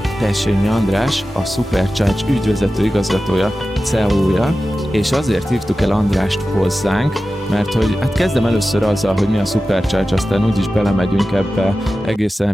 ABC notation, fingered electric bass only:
X:1
M:6/8
L:1/8
Q:3/8=59
K:Clyd
V:1 name="Fingered electric bass" clef=bass
G,,,4- G,,, G,,, | A,,,4- A,,, C,, | D,,4- D,, F,,, | G,,,4- G,,, F,,, |
G,,,4- G,,, G,,, | A,,,4- A,,, C,, |]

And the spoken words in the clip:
Tessényi András, a Supercharge ügyvezető igazgatója, CEO-ja, és azért hívtuk el Andrást hozzánk, mert hogy hát kezdem először azzal, hogy mi a Supercharge, aztán úgyis belemegyünk ebbe egészen